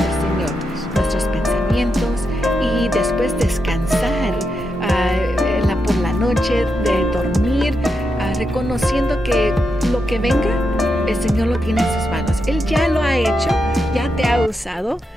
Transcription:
Already playing: C2 C3 E3 E5, downlifter
0.00 A#3 D4 G4
0.48 closed hi-hat
0.96 F1 F3 G3 A3 D#4 C5, kick, closed hi-hat
1.45 F4 D5, closed hi-hat
1.70 F1, kick
1.94 snare, closed hi-hat
2.43 D#4 C5, closed hi-hat
2.92 F4 D5, closed hi-hat
3.41 F1, kick, closed hi-hat
3.68 cross-stick
3.90 A4 D#5, snare, closed hi-hat
4.41 closed hi-hat
4.89 A#1 A#2 C3 D4 F4 C5, kick, closed hi-hat
5.38 A3 C4 D4 F4 D5, closed hi-hat
5.63 A#1, kick
5.87 snare, closed hi-hat
6.36 A#1 E4 C5, kick, closed hi-hat
6.86 F4 C5, closed hi-hat
7.35 C2, kick, closed hi-hat
7.61 cross-stick
7.84 A#3 C4 F#4 D#5, snare, closed hi-hat
8.35 closed hi-hat
8.82 G1 F3 G3 A3 F4 C5, kick, closed hi-hat
9.31 F4 D5, closed hi-hat
9.57 G1, kick
9.81 snare, closed hi-hat
10.30 G1 A3 C4 E4 F4 C5, kick, closed hi-hat
10.79 D2 F4 D5, closed hi-hat
11.05 G1
11.28 D2, kick, closed hi-hat
11.55 cross-stick
11.77 A4 F5, snare, closed hi-hat
12.27 G1, kick, closed hi-hat
12.44 closed hi-hat
12.60 closed hi-hat
12.76 D2 D3 F3 C4 D4 F4 D5, kick, closed hi-hat
13.25 G4 E5, closed hi-hat
13.49 D2 A#4 G5, kick
13.75 snare, closed hi-hat
14.23 D2 F3 C4 A4 E5 F5, kick, closed hi-hat

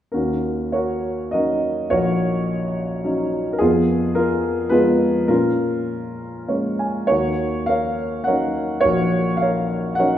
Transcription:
0.12 D#2 C#4 F#4 A#4
0.72 F#4 A#4 C#5
1.31 F#3 C#4 D#4 F#4 A#4 D#5
1.90 A#1 F#4 A#4 C#5
3.04 F#3 C#4 D#4
3.53 A#4
3.59 F2 B3 F4 G#4
4.15 F4 A#4
4.69 F3 G#3 B3 F4 G#4 B4
5.28 A#2 C#4 F4 A#4
6.48 G#3 A#3 C#4 C#5
6.79 G#5
7.07 D#2 F#4 A#4 C#5
7.66 A#4 C#5 F5
8.24 F#3 C#4 D#4 A#4 C#5 F#5
8.80 F#4 A#4 C#5
8.85 A#1
9.37 F5
9.42 A#4 C#5
9.95 F#3 C#4 D#4 F#5
9.99 A#4 C#5

